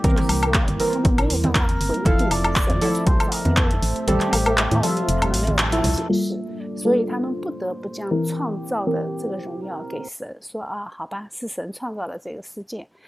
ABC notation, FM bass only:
X:1
M:4/4
L:1/16
Q:"Swing 16ths" 1/4=119
K:Cmix
V:1 name="FM bass" clef=bass
C,, z C,,3 G,,, z2 B,,,2 E,,4 G,,, z | F,,, z F,,,3 F,, z2 C,, z2 F,,3 A,,, z | A,,, z A,,,3 A,, z2 F,,,2 A,,,4 C,, z | z16 |
z16 |]